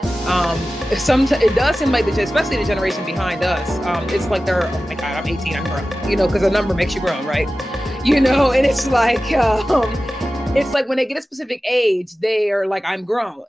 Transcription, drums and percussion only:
0.03 kick loud
0.03 low conga medium
0.03 shaker medium
0.17 shaker medium
0.29 high bongo soft
0.29 shaker medium
0.43 cross-stick loud
0.43 shaker soft
0.55 kick loud
0.55 high bongo medium
0.55 shaker medium
0.70 shaker medium
0.81 cross-stick medium
0.81 shaker loud
0.96 shaker soft
1.07 kick loud
1.07 low conga medium
1.07 shaker medium
1.21 high bongo soft
1.21 shaker soft
1.33 low bongo medium
1.33 low conga medium
1.33 shaker medium
1.48 cross-stick medium
1.48 shaker medium
1.59 kick medium
1.59 high bongo medium
1.59 low bongo medium
1.59 shaker medium
1.74 cross-stick loud
1.74 shaker medium
1.86 shaker medium
2.00 low bongo medium
2.00 shaker medium
2.12 kick loud
2.12 low conga medium
2.12 shaker medium
2.26 shaker medium
2.38 high bongo soft
2.38 shaker medium
2.52 shaker medium
2.64 kick medium
2.64 high bongo medium
2.64 shaker medium
2.79 shaker medium
2.90 cross-stick medium
2.90 snare medium
2.90 shaker loud
3.04 shaker soft
3.16 kick loud
3.16 low conga medium
3.16 shaker medium
3.30 high bongo medium
3.30 shaker medium
3.42 cross-stick loud
3.42 low bongo medium
3.42 low conga medium
3.42 shaker medium
3.57 cross-stick medium
3.57 shaker medium
3.68 kick medium
3.68 high bongo medium
3.68 low bongo medium
3.68 shaker medium
3.83 shaker medium
3.95 cross-stick loud
3.95 shaker medium
4.09 snare medium
4.09 low bongo medium
4.09 shaker medium
4.20 kick loud
4.20 low conga medium
4.20 shaker medium
4.35 shaker medium
4.47 high bongo soft
4.47 shaker medium
4.61 cross-stick loud
4.61 shaker medium
4.73 kick medium
4.73 high bongo medium
4.73 shaker medium
4.87 shaker medium
4.99 cross-stick medium
4.99 shaker medium
5.13 shaker soft
5.25 kick loud
5.25 low conga medium
5.25 shaker medium
5.39 high bongo medium
5.39 shaker medium
5.51 low bongo medium
5.51 low conga medium
5.51 shaker medium
5.65 cross-stick medium
5.65 shaker medium
5.77 kick medium
5.77 high bongo medium
5.77 low bongo medium
5.77 shaker medium
5.91 cross-stick medium
5.91 shaker medium
6.03 shaker medium
6.17 low bongo medium
6.17 shaker medium
6.29 kick loud
6.29 low conga medium
6.29 shaker medium
6.44 shaker medium
6.55 high bongo soft
6.55 shaker medium
6.69 kick medium
6.69 shaker soft
6.81 kick loud
6.81 high bongo medium
6.81 shaker medium
6.96 shaker medium
7.07 cross-stick medium
7.07 snare medium
7.07 shaker medium
7.22 shaker soft
7.33 kick loud
7.33 low conga medium
7.33 shaker medium
7.48 high bongo soft
7.48 shaker medium
7.59 cross-stick medium
7.59 low bongo medium
7.59 low conga medium
7.59 shaker medium
7.74 cross-stick medium
7.74 shaker medium
7.85 kick medium
7.85 high bongo medium
7.85 low bongo medium
7.85 shaker medium
8.00 shaker medium
8.12 cross-stick loud
8.12 shaker medium
8.26 snare medium
8.26 low bongo medium
8.26 shaker medium
8.38 kick loud
8.38 low conga medium
8.38 shaker medium
8.52 shaker medium
8.64 high bongo soft
8.64 shaker medium
8.78 cross-stick loud
8.78 shaker soft
8.90 kick medium
8.90 high bongo medium
8.90 shaker medium
9.04 shaker medium
9.16 cross-stick medium
9.16 shaker loud
9.30 shaker soft
9.42 kick loud
9.42 low conga medium
9.42 shaker medium
9.56 high bongo medium
9.56 shaker medium
9.68 low bongo medium
9.68 low conga medium
9.68 shaker medium
9.83 cross-stick medium
9.83 shaker medium
9.94 kick loud
9.94 high bongo medium
9.94 low bongo medium
9.94 shaker medium
10.09 cross-stick medium
10.09 shaker medium
10.21 shaker medium
10.35 low bongo medium
10.35 shaker medium
10.46 kick loud
10.46 low conga medium
10.46 shaker medium
10.61 shaker medium

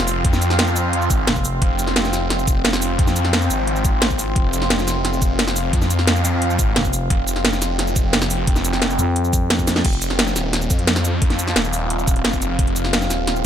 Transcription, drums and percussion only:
0.07 open hi-hat medium
0.07 cabasa medium
0.25 kick loud
0.25 closed hi-hat loud
0.33 snare soft
0.33 cabasa soft
0.42 closed hi-hat medium
0.42 cabasa medium
0.50 snare soft
0.59 snare loud
0.59 closed hi-hat loud
0.67 cabasa soft
0.76 closed hi-hat medium
0.76 cabasa medium
0.93 closed hi-hat loud
1.02 cabasa soft
1.10 kick loud
1.10 closed hi-hat medium
1.10 cabasa medium
1.27 snare loud
1.27 closed hi-hat medium
1.36 kick medium
1.36 cabasa soft
1.45 open hi-hat medium
1.45 cabasa medium
1.62 kick loud
1.62 closed hi-hat medium
1.79 closed hi-hat medium
1.79 cabasa medium
1.87 snare soft
1.96 snare loud
1.96 closed hi-hat loud
2.05 snare soft
2.05 cabasa soft
2.13 snare soft
2.13 closed hi-hat medium
2.13 cabasa medium
2.30 snare soft
2.30 closed hi-hat medium
2.39 cabasa soft
2.47 kick loud
2.47 closed hi-hat medium
2.47 cabasa medium
2.65 snare loud
2.65 closed hi-hat medium
2.73 snare medium
2.73 cabasa soft
2.82 open hi-hat medium
2.82 cabasa medium
2.99 kick loud
2.99 closed hi-hat medium
3.07 snare soft
3.07 cabasa soft
3.16 closed hi-hat medium
3.16 cabasa medium
3.25 snare soft
3.33 snare loud
3.33 closed hi-hat medium
3.42 cabasa soft
3.50 closed hi-hat medium
3.50 cabasa medium
3.67 closed hi-hat medium
3.76 cabasa soft
3.85 kick loud
3.85 closed hi-hat medium
3.85 cabasa medium
4.02 snare loud
4.02 closed hi-hat medium
4.10 kick medium
4.10 cabasa soft
4.19 open hi-hat medium
4.19 cabasa medium
4.36 kick loud
4.36 closed hi-hat medium
4.53 closed hi-hat medium
4.53 cabasa medium
4.62 snare soft
4.70 snare loud
4.70 closed hi-hat medium
4.79 snare soft
4.79 cabasa soft
4.88 snare soft
4.88 closed hi-hat medium
4.88 cabasa medium
5.05 snare soft
5.05 closed hi-hat medium
5.13 cabasa soft
5.22 kick loud
5.22 closed hi-hat medium
5.22 cabasa medium
5.39 snare loud
5.39 closed hi-hat medium
5.47 snare medium
5.47 cabasa soft
5.56 open hi-hat medium
5.56 cabasa medium
5.73 kick loud
5.73 closed hi-hat loud
5.82 snare soft
5.82 cabasa soft
5.90 closed hi-hat medium
5.90 cabasa medium
5.99 snare soft
6.07 snare loud
6.07 closed hi-hat medium
6.16 cabasa soft
6.25 closed hi-hat medium
6.25 cabasa medium
6.42 closed hi-hat medium
6.50 cabasa soft
6.59 kick loud
6.59 closed hi-hat medium
6.59 cabasa medium
6.76 snare loud
6.76 closed hi-hat medium
6.85 kick medium
6.85 cabasa soft
6.93 open hi-hat medium
6.93 cabasa medium
7.10 kick loud
7.10 closed hi-hat loud
7.27 closed hi-hat medium
7.27 cabasa medium
7.36 snare soft
7.45 snare loud
7.45 closed hi-hat loud
7.53 snare soft
7.53 cabasa soft
7.62 snare soft
7.62 closed hi-hat medium
7.62 cabasa medium
7.79 snare soft
7.79 closed hi-hat loud
7.87 cabasa soft
7.96 kick loud
7.96 closed hi-hat medium
7.96 cabasa medium
8.13 snare loud
8.13 closed hi-hat loud
8.22 snare medium
8.22 cabasa soft
8.30 open hi-hat medium
8.30 cabasa medium
8.47 kick loud
8.47 closed hi-hat loud
8.56 snare soft
8.56 cabasa soft
8.65 closed hi-hat medium
8.65 cabasa medium
8.73 snare soft
8.82 snare loud
8.82 closed hi-hat loud
8.90 cabasa soft
8.99 closed hi-hat medium
8.99 cabasa medium
9.16 closed hi-hat loud
9.25 cabasa soft
9.33 kick loud
9.33 closed hi-hat medium
9.33 cabasa medium
9.50 snare loud
9.50 closed hi-hat loud
9.59 kick medium
9.59 cabasa soft
9.67 snare medium
9.67 open hi-hat medium
9.67 cabasa medium
9.76 snare medium
9.85 kick loud
9.85 closed hi-hat loud
9.85 crash loud
9.93 closed hi-hat soft
10.02 closed hi-hat medium
10.02 cabasa medium
10.10 snare soft
10.19 snare loud
10.19 closed hi-hat loud
10.27 snare soft
10.27 cabasa soft
10.36 snare soft
10.36 closed hi-hat medium
10.36 cabasa medium
10.53 snare medium
10.53 closed hi-hat loud
10.62 cabasa soft
10.70 kick loud
10.70 closed hi-hat medium
10.70 cabasa medium
10.79 closed hi-hat soft
10.87 snare loud
10.87 closed hi-hat loud
10.96 snare medium
10.96 cabasa soft
11.05 closed hi-hat medium
11.05 cabasa medium
11.22 kick loud
11.22 closed hi-hat medium
11.30 snare soft
11.30 closed hi-hat soft
11.39 closed hi-hat medium
11.39 cabasa medium
11.47 snare soft
11.56 snare loud
11.56 closed hi-hat loud
11.65 cabasa soft
11.73 open hi-hat medium
11.73 cabasa medium
11.90 closed hi-hat medium
11.99 cabasa soft
12.07 kick loud
12.07 closed hi-hat medium
12.07 cabasa medium
12.16 closed hi-hat soft
12.25 snare loud
12.25 closed hi-hat medium
12.33 kick medium
12.33 cabasa soft
12.42 closed hi-hat medium
12.42 cabasa medium
12.59 kick loud
12.59 closed hi-hat medium
12.67 closed hi-hat soft
12.76 closed hi-hat medium
12.76 cabasa medium
12.85 snare soft
12.93 snare loud
12.93 closed hi-hat medium
13.02 snare soft
13.02 cabasa soft
13.10 snare soft
13.10 closed hi-hat medium
13.10 cabasa medium
13.27 snare medium
13.27 closed hi-hat medium
13.36 cabasa soft

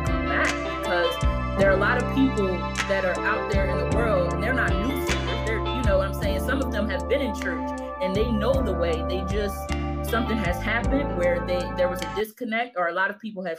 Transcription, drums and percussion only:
0.07 kick medium
0.07 closed hi-hat soft
0.45 clap loud
0.45 closed hi-hat medium
0.84 closed hi-hat medium
1.21 kick loud
1.21 closed hi-hat medium
1.61 kick loud
1.61 closed hi-hat medium
2.00 closed hi-hat medium
2.37 closed hi-hat medium
2.75 clap loud
2.75 closed hi-hat medium
3.15 closed hi-hat medium
3.52 kick loud
3.52 closed hi-hat medium
3.92 kick loud
3.92 closed hi-hat medium
4.31 closed hi-hat medium
4.68 kick medium
4.68 closed hi-hat soft
5.07 clap loud
5.07 closed hi-hat medium
5.47 closed hi-hat medium
5.84 kick loud
5.84 closed hi-hat medium
6.23 kick medium
6.23 closed hi-hat medium
6.62 closed hi-hat soft
7.00 closed hi-hat soft
7.38 finger snap medium
7.38 closed hi-hat medium
7.78 closed hi-hat soft
8.15 kick medium
8.15 closed hi-hat soft
8.54 kick medium
8.54 closed hi-hat medium
8.93 closed hi-hat soft
9.30 kick medium
9.30 closed hi-hat soft
9.69 finger snap medium
9.69 closed hi-hat medium
10.08 closed hi-hat soft
10.45 kick medium
10.45 closed hi-hat soft
10.84 kick medium
10.84 closed hi-hat medium
11.23 closed hi-hat soft
11.60 closed hi-hat soft
11.99 finger snap loud
11.99 closed hi-hat medium

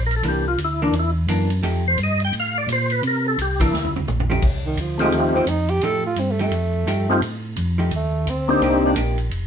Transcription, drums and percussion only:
0.11 ride medium
0.23 ride medium
0.58 hi-hat pedal medium
0.58 ride medium
0.93 ride medium
1.28 hi-hat pedal medium
1.28 ride medium
1.50 ride medium
1.63 ride medium
1.98 hi-hat pedal medium
1.98 ride medium
2.20 ride medium
2.33 ride medium
2.69 hi-hat pedal medium
2.69 ride medium
2.90 ride medium
3.03 ride medium
3.38 hi-hat pedal medium
3.38 ride medium
3.60 kick medium
3.60 ride medium
3.73 snare medium
3.84 floor tom medium
3.96 floor tom medium
4.08 hi-hat pedal medium
4.08 mid tom medium
4.20 floor tom medium
4.31 floor tom loud
4.42 kick medium
4.42 crash medium
4.77 hi-hat pedal medium
4.77 ride medium
4.99 ride medium
5.12 ride medium
5.47 hi-hat pedal medium
5.47 ride medium
5.68 ride medium
5.81 ride medium
6.16 hi-hat pedal medium
6.16 ride medium
6.39 ride medium
6.51 ride medium
6.87 hi-hat pedal medium
6.87 ride medium
7.22 ride medium
7.56 hi-hat pedal medium
7.56 ride medium
7.91 ride medium
8.27 hi-hat pedal medium
8.27 ride medium
8.62 ride medium
8.96 hi-hat pedal medium
8.96 ride medium
9.18 ride medium
9.31 ride medium

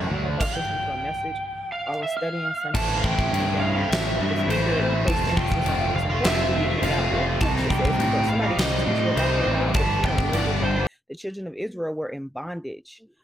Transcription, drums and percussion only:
0.41 kick loud
0.41 crash loud
2.75 kick loud
2.75 crash loud
2.75 crash medium
3.04 kick medium
3.19 kick loud
3.34 crash medium
3.92 snare loud
3.92 crash medium
4.50 crash medium
5.08 kick loud
5.08 crash medium
5.23 snare soft
5.37 kick medium
5.52 kick medium
5.66 crash medium
6.24 snare loud
6.24 crash medium
6.83 crash medium
7.41 kick loud
7.41 crash medium
7.57 snare soft
7.70 kick loud
7.85 kick loud
8.00 crash medium
8.58 snare loud
8.58 crash medium
9.17 crash medium
9.74 kick loud
9.74 crash medium
10.04 kick loud
10.18 kick loud
10.33 crash medium

